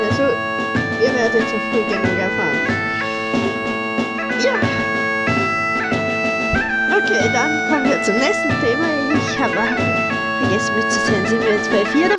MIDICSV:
0, 0, Header, 1, 3, 480
1, 0, Start_track
1, 0, Tempo, 645161
1, 1516, Time_signature, 4, 2, 24, 8
1, 9043, End_track
2, 0, Start_track
2, 0, Title_t, "Bagpipes"
2, 0, Program_c, 0, 109
2, 0, Note_on_c, 0, 45, 89
2, 0, Note_on_c, 0, 57, 89
2, 0, Note_on_c, 0, 73, 89
2, 566, Note_off_c, 0, 73, 0
2, 566, Note_on_c, 0, 74, 92
2, 1047, Note_off_c, 0, 74, 0
2, 1047, Note_on_c, 0, 73, 93
2, 1432, Note_off_c, 0, 73, 0
2, 1432, Note_on_c, 0, 76, 68
2, 1462, Note_off_c, 0, 76, 0
2, 1462, Note_on_c, 0, 73, 68
2, 1524, Note_off_c, 0, 73, 0
2, 1524, Note_on_c, 0, 71, 93
2, 1978, Note_off_c, 0, 71, 0
2, 1978, Note_on_c, 0, 73, 87
2, 2002, Note_off_c, 0, 73, 0
2, 2002, Note_on_c, 0, 69, 87
2, 2241, Note_off_c, 0, 69, 0
2, 2241, Note_on_c, 0, 73, 99
2, 3113, Note_off_c, 0, 73, 0
2, 3113, Note_on_c, 0, 76, 68
2, 3142, Note_off_c, 0, 76, 0
2, 3142, Note_on_c, 0, 73, 68
2, 3197, Note_off_c, 0, 73, 0
2, 3197, Note_on_c, 0, 71, 101
2, 3384, Note_off_c, 0, 71, 0
2, 3384, Note_on_c, 0, 74, 73
2, 3442, Note_off_c, 0, 74, 0
2, 3442, Note_on_c, 0, 73, 105
2, 3919, Note_off_c, 0, 73, 0
2, 3919, Note_on_c, 0, 76, 105
2, 4317, Note_off_c, 0, 76, 0
2, 4317, Note_on_c, 0, 81, 77
2, 4342, Note_off_c, 0, 81, 0
2, 4342, Note_on_c, 0, 78, 77
2, 4400, Note_off_c, 0, 78, 0
2, 4400, Note_on_c, 0, 76, 103
2, 4874, Note_off_c, 0, 76, 0
2, 4874, Note_on_c, 0, 79, 106
2, 4919, Note_off_c, 0, 79, 0
2, 4919, Note_on_c, 0, 81, 89
2, 4982, Note_off_c, 0, 81, 0
2, 4982, Note_on_c, 0, 79, 109
2, 5353, Note_off_c, 0, 79, 0
2, 5353, Note_on_c, 0, 78, 115
2, 5753, Note_off_c, 0, 78, 0
2, 5753, Note_on_c, 0, 81, 69
2, 5780, Note_off_c, 0, 81, 0
2, 5780, Note_on_c, 0, 78, 69
2, 5841, Note_off_c, 0, 78, 0
2, 5841, Note_on_c, 0, 76, 100
2, 6325, Note_off_c, 0, 76, 0
2, 6325, Note_on_c, 0, 74, 104
2, 6773, Note_off_c, 0, 74, 0
2, 6773, Note_on_c, 0, 76, 88
2, 6802, Note_off_c, 0, 76, 0
2, 6802, Note_on_c, 0, 73, 88
2, 6899, Note_off_c, 0, 73, 0
2, 6899, Note_on_c, 0, 76, 65
2, 6925, Note_off_c, 0, 76, 0
2, 6925, Note_on_c, 0, 74, 65
2, 6967, Note_off_c, 0, 74, 0
2, 6967, Note_on_c, 0, 73, 95
2, 7093, Note_off_c, 0, 73, 0
2, 7093, Note_on_c, 0, 71, 72
2, 7119, Note_off_c, 0, 71, 0
2, 7119, Note_on_c, 0, 73, 106
2, 7196, Note_off_c, 0, 73, 0
2, 7196, Note_on_c, 0, 81, 69
2, 7230, Note_off_c, 0, 81, 0
2, 7230, Note_on_c, 0, 78, 69
2, 7272, Note_off_c, 0, 78, 0
2, 7272, Note_on_c, 0, 76, 98
2, 7513, Note_off_c, 0, 76, 0
2, 7513, Note_on_c, 0, 73, 93
2, 8236, Note_off_c, 0, 73, 0
2, 8236, Note_on_c, 0, 74, 103
2, 8370, Note_off_c, 0, 74, 0
2, 8370, Note_on_c, 0, 76, 65
2, 8392, Note_off_c, 0, 76, 0
2, 8392, Note_on_c, 0, 74, 87
2, 8501, Note_off_c, 0, 74, 0
2, 8501, Note_on_c, 0, 76, 66
2, 8527, Note_off_c, 0, 76, 0
2, 8527, Note_on_c, 0, 73, 66
2, 8561, Note_off_c, 0, 73, 0
2, 8561, Note_on_c, 0, 74, 89
2, 8717, Note_off_c, 0, 74, 0
2, 8717, Note_on_c, 0, 73, 94
2, 8818, Note_off_c, 0, 73, 0
2, 8818, Note_on_c, 0, 76, 68
2, 8845, Note_off_c, 0, 76, 0
2, 8845, Note_on_c, 0, 74, 68
2, 8881, Note_off_c, 0, 74, 0
2, 8881, Note_on_c, 0, 73, 99
2, 9006, Note_off_c, 0, 73, 0
2, 9006, Note_on_c, 0, 71, 71
2, 9034, Note_off_c, 0, 71, 0
2, 9043, Note_off_c, 0, 45, 0
2, 9043, Note_off_c, 0, 57, 0
2, 9043, End_track
3, 0, Start_track
3, 0, Title_t, "Drums"
3, 75, Note_on_c, 9, 35, 56
3, 75, Note_on_c, 9, 38, 93
3, 150, Note_off_c, 9, 35, 0
3, 150, Note_off_c, 9, 38, 0
3, 436, Note_on_c, 9, 38, 72
3, 510, Note_off_c, 9, 38, 0
3, 556, Note_on_c, 9, 35, 57
3, 556, Note_on_c, 9, 38, 92
3, 631, Note_off_c, 9, 35, 0
3, 631, Note_off_c, 9, 38, 0
3, 677, Note_on_c, 9, 38, 65
3, 751, Note_off_c, 9, 38, 0
3, 797, Note_on_c, 9, 38, 81
3, 871, Note_off_c, 9, 38, 0
3, 916, Note_on_c, 9, 38, 63
3, 990, Note_off_c, 9, 38, 0
3, 1036, Note_on_c, 9, 38, 95
3, 1110, Note_off_c, 9, 38, 0
3, 1278, Note_on_c, 9, 38, 73
3, 1353, Note_off_c, 9, 38, 0
3, 1395, Note_on_c, 9, 38, 70
3, 1470, Note_off_c, 9, 38, 0
3, 1516, Note_on_c, 9, 35, 58
3, 1516, Note_on_c, 9, 38, 92
3, 1591, Note_off_c, 9, 35, 0
3, 1591, Note_off_c, 9, 38, 0
3, 1757, Note_on_c, 9, 38, 27
3, 1832, Note_off_c, 9, 38, 0
3, 1876, Note_on_c, 9, 38, 69
3, 1951, Note_off_c, 9, 38, 0
3, 1997, Note_on_c, 9, 35, 58
3, 1997, Note_on_c, 9, 38, 101
3, 2072, Note_off_c, 9, 35, 0
3, 2072, Note_off_c, 9, 38, 0
3, 2118, Note_on_c, 9, 38, 25
3, 2192, Note_off_c, 9, 38, 0
3, 2361, Note_on_c, 9, 38, 29
3, 2436, Note_off_c, 9, 38, 0
3, 2482, Note_on_c, 9, 35, 57
3, 2482, Note_on_c, 9, 38, 97
3, 2556, Note_off_c, 9, 35, 0
3, 2556, Note_off_c, 9, 38, 0
3, 2601, Note_on_c, 9, 38, 27
3, 2675, Note_off_c, 9, 38, 0
3, 2720, Note_on_c, 9, 38, 76
3, 2795, Note_off_c, 9, 38, 0
3, 2841, Note_on_c, 9, 38, 26
3, 2916, Note_off_c, 9, 38, 0
3, 2961, Note_on_c, 9, 38, 99
3, 3036, Note_off_c, 9, 38, 0
3, 3079, Note_on_c, 9, 38, 26
3, 3154, Note_off_c, 9, 38, 0
3, 3202, Note_on_c, 9, 38, 72
3, 3277, Note_off_c, 9, 38, 0
3, 3439, Note_on_c, 9, 35, 58
3, 3439, Note_on_c, 9, 38, 95
3, 3513, Note_off_c, 9, 35, 0
3, 3513, Note_off_c, 9, 38, 0
3, 3560, Note_on_c, 9, 38, 62
3, 3634, Note_off_c, 9, 38, 0
3, 3680, Note_on_c, 9, 38, 66
3, 3754, Note_off_c, 9, 38, 0
3, 3923, Note_on_c, 9, 35, 55
3, 3923, Note_on_c, 9, 38, 89
3, 3998, Note_off_c, 9, 35, 0
3, 3998, Note_off_c, 9, 38, 0
3, 4281, Note_on_c, 9, 38, 73
3, 4356, Note_off_c, 9, 38, 0
3, 4402, Note_on_c, 9, 35, 53
3, 4402, Note_on_c, 9, 38, 88
3, 4477, Note_off_c, 9, 35, 0
3, 4477, Note_off_c, 9, 38, 0
3, 4523, Note_on_c, 9, 38, 62
3, 4597, Note_off_c, 9, 38, 0
3, 4642, Note_on_c, 9, 38, 75
3, 4717, Note_off_c, 9, 38, 0
3, 4761, Note_on_c, 9, 38, 64
3, 4835, Note_off_c, 9, 38, 0
3, 4880, Note_on_c, 9, 38, 91
3, 4955, Note_off_c, 9, 38, 0
3, 5120, Note_on_c, 9, 38, 67
3, 5194, Note_off_c, 9, 38, 0
3, 5239, Note_on_c, 9, 38, 70
3, 5314, Note_off_c, 9, 38, 0
3, 5357, Note_on_c, 9, 35, 57
3, 5357, Note_on_c, 9, 38, 96
3, 5431, Note_off_c, 9, 35, 0
3, 5431, Note_off_c, 9, 38, 0
3, 5597, Note_on_c, 9, 38, 26
3, 5672, Note_off_c, 9, 38, 0
3, 5718, Note_on_c, 9, 38, 72
3, 5793, Note_off_c, 9, 38, 0
3, 5839, Note_on_c, 9, 38, 96
3, 5914, Note_off_c, 9, 38, 0
3, 5959, Note_on_c, 9, 38, 26
3, 6034, Note_off_c, 9, 38, 0
3, 6078, Note_on_c, 9, 38, 72
3, 6152, Note_off_c, 9, 38, 0
3, 6200, Note_on_c, 9, 38, 27
3, 6275, Note_off_c, 9, 38, 0
3, 6319, Note_on_c, 9, 35, 59
3, 6319, Note_on_c, 9, 38, 92
3, 6394, Note_off_c, 9, 35, 0
3, 6394, Note_off_c, 9, 38, 0
3, 6441, Note_on_c, 9, 38, 27
3, 6516, Note_off_c, 9, 38, 0
3, 6560, Note_on_c, 9, 38, 77
3, 6635, Note_off_c, 9, 38, 0
3, 6681, Note_on_c, 9, 38, 24
3, 6756, Note_off_c, 9, 38, 0
3, 6801, Note_on_c, 9, 35, 53
3, 6801, Note_on_c, 9, 38, 94
3, 6875, Note_off_c, 9, 35, 0
3, 6875, Note_off_c, 9, 38, 0
3, 6922, Note_on_c, 9, 38, 27
3, 6997, Note_off_c, 9, 38, 0
3, 7040, Note_on_c, 9, 38, 67
3, 7114, Note_off_c, 9, 38, 0
3, 7280, Note_on_c, 9, 35, 55
3, 7280, Note_on_c, 9, 38, 94
3, 7355, Note_off_c, 9, 35, 0
3, 7355, Note_off_c, 9, 38, 0
3, 7401, Note_on_c, 9, 38, 66
3, 7475, Note_off_c, 9, 38, 0
3, 7521, Note_on_c, 9, 38, 70
3, 7595, Note_off_c, 9, 38, 0
3, 7761, Note_on_c, 9, 35, 56
3, 7761, Note_on_c, 9, 38, 99
3, 7835, Note_off_c, 9, 35, 0
3, 7835, Note_off_c, 9, 38, 0
3, 8120, Note_on_c, 9, 38, 72
3, 8194, Note_off_c, 9, 38, 0
3, 8243, Note_on_c, 9, 35, 54
3, 8243, Note_on_c, 9, 38, 91
3, 8317, Note_off_c, 9, 35, 0
3, 8317, Note_off_c, 9, 38, 0
3, 8364, Note_on_c, 9, 38, 64
3, 8438, Note_off_c, 9, 38, 0
3, 8481, Note_on_c, 9, 38, 75
3, 8555, Note_off_c, 9, 38, 0
3, 8600, Note_on_c, 9, 38, 59
3, 8674, Note_off_c, 9, 38, 0
3, 8717, Note_on_c, 9, 38, 94
3, 8791, Note_off_c, 9, 38, 0
3, 8958, Note_on_c, 9, 38, 69
3, 9032, Note_off_c, 9, 38, 0
3, 9043, End_track
0, 0, End_of_file